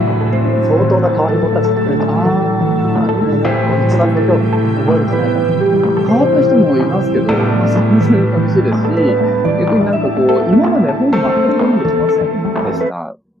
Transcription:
0.00 3.41 A2 medium
0.00 3.42 A2 medium
0.00 3.41 D3 medium
0.00 3.42 E3 medium
0.00 3.41 F#3 medium
0.00 3.41 A3 medium
0.00 3.42 D4 medium
0.00 7.25 E4 medium
0.00 3.42 F#4 medium
0.00 3.41 A4 medium
0.00 0.23 E5 loud
0.00 0.23 E5 medium
0.09 0.15 A3 medium
0.09 clap loud
0.21 0.27 A4 loud
0.33 0.39 A3 medium
0.33 1.19 C5 medium
0.33 1.19 C5 loud
0.45 0.51 D4 medium
0.57 0.66 A3 medium
0.81 0.87 E3 medium
0.81 shaker medium
0.93 shaker soft
1.05 clap loud
1.17 1.23 E3 medium
1.29 1.72 A4 medium
1.41 1.50 F#3 medium
1.53 1.59 A3 medium
1.53 shaker soft
1.65 1.71 A4 loud
1.77 1.83 A3 medium
1.77 2.20 A4 medium
1.89 1.95 D4 medium
2.01 2.10 A3 medium
2.01 clap loud
2.25 2.31 E3 medium
2.25 3.46 A4 loud
2.25 3.45 A4 medium
2.49 shaker soft
2.61 2.67 E3 medium
2.73 shaker medium
2.85 2.94 F#3 medium
2.97 3.03 A3 medium
2.97 clap loud
3.09 3.15 A4 loud
3.21 3.27 A3 medium
3.21 shaker medium
3.33 3.39 D4 medium
3.33 shaker soft
3.45 7.26 A2 medium
3.45 7.25 C3 medium
3.45 7.25 E3 medium
3.45 7.26 E3 medium
3.45 11.09 G3 medium
3.45 3.54 A3 medium
3.45 7.26 C4 medium
3.45 7.25 G4 medium
3.45 7.26 G4 medium
3.45 4.07 C5 loud
3.45 4.07 C5 medium
3.69 3.75 E3 medium
3.81 shaker soft
3.93 clap loud
4.05 4.11 E3 medium
4.17 5.03 A4 loud
4.17 5.03 A4 medium
4.17 shaker medium
4.29 4.38 G3 medium
4.41 4.47 A3 medium
4.53 4.59 A4 loud
4.65 4.71 A3 medium
4.77 4.83 D4 medium
4.89 4.98 A3 medium
4.89 clap loud
5.12 5.19 E3 medium
5.12 5.56 B4 medium
5.49 5.55 E3 medium
5.60 6.09 G4 medium
5.60 6.10 G4 medium
5.73 5.82 G3 medium
5.85 5.91 A3 medium
5.85 clap loud
5.97 6.03 A4 loud
6.09 6.15 A3 medium
6.09 7.19 C5 medium
6.09 7.19 C5 loud
6.21 6.27 D4 medium
6.33 6.42 A3 medium
6.57 6.63 E3 medium
6.57 shaker medium
6.69 shaker soft
6.81 clap loud
6.81 shaker soft
6.93 6.99 E3 medium
7.05 shaker medium
7.17 7.26 G3 medium
7.28 11.10 A2 medium
7.28 11.10 G3 medium
7.28 12.92 A3 medium
7.28 7.35 A3 medium
7.28 11.10 B3 medium
7.28 11.09 D4 medium
7.28 12.92 A4 medium
7.28 11.10 A4 medium
7.28 7.91 D5 medium
7.28 7.91 D5 loud
7.41 7.47 A4 loud
7.53 7.59 A3 medium
7.53 shaker medium
7.65 7.71 D4 medium
7.76 7.86 A3 medium
7.76 clap loud
7.76 shaker soft
8.01 8.07 E3 medium
8.01 8.87 B4 medium
8.01 8.87 B4 loud
8.25 shaker soft
8.37 8.43 E3 medium
8.49 shaker medium
8.61 8.70 G3 medium
8.61 shaker soft
8.73 8.79 A3 medium
8.73 clap loud
8.73 shaker soft
8.85 8.91 A4 loud
8.97 9.03 A3 medium
8.97 9.45 B4 medium
8.97 9.46 B4 medium
8.97 shaker medium
9.09 9.15 D4 medium
9.21 9.30 A3 medium
9.21 shaker soft
9.45 9.51 E3 medium
9.45 9.94 D5 medium
9.45 9.93 D5 medium
9.45 shaker medium
9.57 shaker soft
9.69 clap loud
9.69 shaker soft
9.81 9.87 E3 medium
9.93 11.03 E5 medium
9.93 11.03 E5 loud
9.93 shaker medium
10.05 10.14 G3 medium
10.05 shaker soft
10.17 10.23 A3 medium
10.17 shaker soft
10.29 10.35 A4 loud
10.41 10.47 B3 medium
10.41 shaker medium
10.53 10.59 A3 loud
10.53 shaker soft
10.64 10.71 B3 medium
10.64 clap loud
10.64 shaker soft
10.89 10.92 A4 medium
10.89 shaker medium
11.01 shaker soft
11.13 12.92 E3 medium
11.13 11.19 A3 medium
11.13 12.92 A3 medium
11.13 12.92 C4 medium
11.13 12.92 A4 medium
11.13 11.75 C5 medium
11.13 11.75 C5 loud
11.37 11.43 A3 medium
11.49 11.55 D4 medium
11.49 shaker soft
11.61 11.70 A3 medium
11.61 clap loud
11.61 shaker soft
11.85 11.91 E3 medium
11.85 12.71 A4 medium
11.85 12.71 A4 loud
11.85 shaker medium
11.97 shaker soft
12.09 12.15 A4 loud
12.09 shaker soft
12.21 12.27 E3 medium
12.33 shaker medium
12.45 12.54 G3 medium
12.45 shaker soft
12.57 12.63 A3 medium
12.57 clap loud
12.57 shaker soft
12.80 12.87 A3 medium
12.80 12.92 B4 medium
12.80 shaker medium

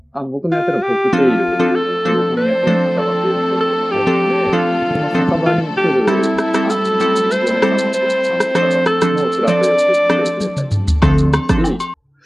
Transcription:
0.52 0.84 F4 medium
0.82 1.15 G4 medium
1.12 1.56 F3 medium
1.12 6.04 F3 medium
1.12 10.98 A3 medium
1.12 1.56 C4 medium
1.12 6.04 C4 medium
1.12 6.04 D4 medium
1.12 1.56 D4 medium
1.12 1.77 F4 medium
1.12 10.98 A4 medium
1.12 1.56 A4 loud
1.59 1.73 F3 medium
1.59 1.73 C4 medium
1.59 1.73 D4 medium
1.59 1.73 A4 medium
1.75 2.36 A4 medium
2.05 2.20 F3 medium
2.05 2.20 C4 medium
2.05 2.20 D4 medium
2.05 2.20 A4 medium
2.37 3.00 C5 medium
2.67 2.82 F3 medium
2.67 2.82 C4 medium
2.67 2.82 D4 medium
2.67 2.82 A4 medium
2.99 3.60 A4 medium
3.61 3.93 A4 loud
3.92 4.55 G4 loud
4.07 4.21 F3 medium
4.07 4.21 C4 medium
4.07 4.21 D4 medium
4.07 4.21 A4 medium
4.53 4.67 F3 medium
4.53 4.68 C4 medium
4.53 4.68 D4 medium
4.53 5.19 F4 medium
4.53 4.68 A4 medium
5.15 5.29 F3 medium
5.15 5.29 C4 medium
5.15 5.30 D4 medium
5.15 5.30 A4 medium
5.46 5.60 F4 medium
5.77 6.10 G4 medium
6.07 6.51 G3 medium
6.07 8.53 G3 medium
6.07 6.51 C4 medium
6.07 10.98 C4 medium
6.07 8.53 E4 medium
6.07 6.51 E4 medium
6.07 6.72 E4 medium
6.07 6.51 A4 loud
6.07 cross-stick medium
6.07 shaker medium
6.23 shaker medium
6.38 cross-stick medium
6.38 shaker soft
6.54 6.68 G3 medium
6.54 6.68 C4 medium
6.54 6.68 E4 medium
6.54 6.68 A4 medium
6.54 cross-stick medium
6.54 shaker medium
6.70 7.34 A4 loud
6.70 shaker medium
6.85 shaker soft
7.00 7.15 G3 medium
7.00 7.15 C4 medium
7.00 7.15 E4 medium
7.00 7.15 A4 medium
7.00 shaker medium
7.16 shaker medium
7.31 7.94 C5 loud
7.31 shaker medium
7.46 shaker soft
7.62 7.77 G3 medium
7.62 7.77 C4 medium
7.62 7.77 E4 medium
7.62 7.77 A4 medium
7.62 cross-stick medium
7.62 shaker medium
7.78 shaker medium
7.93 8.51 C5 loud
7.93 shaker medium
8.10 shaker soft
8.24 shaker medium
8.40 cross-stick medium
8.40 shaker medium
8.55 8.98 F3 medium
8.55 11.00 F3 medium
8.55 8.98 C4 medium
8.55 11.00 D4 medium
8.55 8.98 D4 medium
8.55 8.98 A4 loud
8.55 8.84 C5 loud
8.55 cross-stick medium
8.55 shaker medium
8.71 shaker medium
8.86 9.44 A4 loud
8.86 cross-stick medium
8.86 shaker soft
9.01 9.15 F3 medium
9.01 9.16 C4 medium
9.01 9.16 D4 medium
9.01 9.16 A4 medium
9.01 cross-stick medium
9.01 shaker medium
9.17 shaker medium
9.32 shaker soft
9.47 9.62 F3 medium
9.47 9.62 C4 medium
9.47 9.63 D4 medium
9.47 9.63 A4 medium
9.47 10.68 D5 loud
9.47 shaker medium
9.63 shaker medium
9.78 shaker medium
9.94 shaker soft
10.09 10.24 F3 medium
10.09 10.24 C4 medium
10.09 10.24 D4 medium
10.09 10.25 A4 medium
10.09 cross-stick medium
10.09 shaker medium
10.26 shaker medium
10.41 high tom medium
10.41 shaker medium
10.57 mid tom medium
10.57 shaker soft
10.71 mid tom medium
10.71 shaker medium
10.88 floor tom medium
10.88 shaker medium
11.02 11.38 D2 loud
11.02 11.45 F3 medium
11.02 11.46 C4 medium
11.02 11.46 D4 medium
11.02 11.46 A4 loud
11.02 kick loud
11.02 cross-stick medium
11.02 high agogo medium
11.02 shaker medium
11.18 shaker medium
11.33 cross-stick loud
11.33 high agogo medium
11.33 shaker medium
11.49 11.63 F3 medium
11.49 11.63 C4 medium
11.49 11.63 D4 medium
11.49 11.63 A4 medium
11.49 kick medium
11.49 cross-stick medium
11.49 shaker medium
11.64 low woodblock medium
11.64 shaker medium
11.80 high agogo medium
11.80 shaker medium

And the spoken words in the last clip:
あの僕のやってるコクテイルという古本屋兼酒場っていうところでやってるので、この酒場に来る、あの、常連さんのお客さんとかもフラッと寄ってきてくれたりしますし、